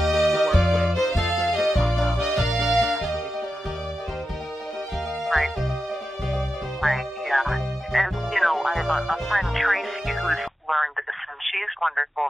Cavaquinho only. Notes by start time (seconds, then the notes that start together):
0.13 G4 A#4 D#5 F5
0.33 G4 A#4 D#5 F5
0.53 F4 A4 C5 D#5
0.74 F4 A4 C5 D#5
0.96 F4 A4 C5 D#5
1.17 F4 A4 C5 D#5
1.38 F4 A4 C5 D#5
1.57 F4 A4 C5 D#5
1.77 D4 A#4 D5 F5
1.97 D4 A#4 D5 F5
2.18 D4 A#4 D5 F5
2.36 D4 A#4 D5 F5
2.59 D4 A#4 D5 F5
2.81 D4 A#4 D5 F5
3.01 G4 A#4 D#5 G5
3.13 A#4 D#5 G5
3.34 A#4 D#5 G5
3.42 G4 A#4 D#5 G5
3.64 G4 A#4 D#5 G5
3.76 A#4 D#5 G5
3.98 A#4 D#5 G5
4.08 G4 A#4 D#5 G5
4.29 G4 A#4 D#5 G5
4.40 A#4 D#5 G5
4.60 A#4 D#5 G5
4.73 G4 A#4 D#5 G5
4.92 G4 A#4 D#5 G5
5.05 A#4 D#5 G5
5.25 A#4 D#5 G5
5.35 G4 A#4 D#5 G5
5.56 G4 C5 D#5 G5
5.69 C5 D#5 G5
5.90 C5 D#5 G5
6.01 G4 C5 D#5 G5
6.21 G4 C5 D#5 G5
6.33 C5 D#5 G5
6.53 C5 D#5 G5
6.62 G4 C5 D#5 G5
6.83 G4 C5 D#5 G5
6.96 C5 D#5 G5
7.17 C5 D#5 G5
7.27 G4 C5 D#5 G5
7.48 G4 C5 D#5 G5
7.58 C5 D#5 G5
7.80 C5 D#5 G5
7.91 G4 C5 D#5 G5
8.13 G#4 A#4 D5 F5
8.23 A#4 D5 F5
8.43 A#4 D5 F5
8.53 G#4 A#4 D5 F5
8.75 G#4 A#4 D5 F5
8.86 A#4 D5 F5
9.09 A#4 D5 F5
9.21 G#4 A#4 D5 F5
9.43 G#4 A#4 D5 F5
9.53 A#4 D5 F5
9.74 A#4 D5 F5
9.83 G#4 A#4 D5 F5
10.05 G#4 A#4 D5 F5
10.16 A#4 D5 F5
10.37 A#4 D5 F5